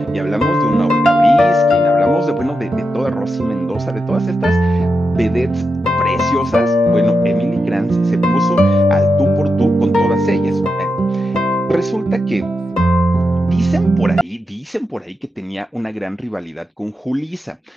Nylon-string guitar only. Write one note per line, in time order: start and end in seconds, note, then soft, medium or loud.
0.00 0.38 A3 medium
0.00 0.37 F4 medium
0.07 0.39 D3 soft
0.41 2.35 D3 medium
0.72 2.00 A#3 medium
1.05 1.72 D4 soft
1.39 2.04 A#4 medium
1.72 2.37 F4 medium
2.05 2.38 A#4 medium
2.39 3.71 C3 medium
2.72 3.71 A3 soft
3.07 3.73 C4 soft
3.40 3.73 C5 medium
3.74 4.42 C3 medium
4.09 4.43 G3 soft
4.44 6.48 F2 soft
4.79 5.83 C3 soft
5.15 6.17 A3 soft
5.49 6.50 C4 soft
5.84 6.51 C3 soft
6.18 6.51 A3 soft
6.53 8.54 A#2 medium
6.86 7.88 F3 soft
7.22 8.23 A#3 soft
7.56 8.55 D4 soft
7.90 8.56 F3 medium
8.24 8.57 A#3 soft
8.58 10.61 G2 medium
8.92 9.93 D3 soft
9.25 10.29 G3 soft
9.59 10.61 A#3 soft
9.94 10.62 D3 soft
10.30 10.64 G3 soft
10.63 12.72 C3 medium
10.98 12.05 G3 soft
11.34 12.40 E4 soft
11.69 12.73 G4 soft
12.06 12.74 G3 soft
12.41 12.76 E4 soft
12.77 14.21 F2 medium
13.14 14.19 C3 soft
13.48 14.21 F3 soft
13.84 14.21 G3 soft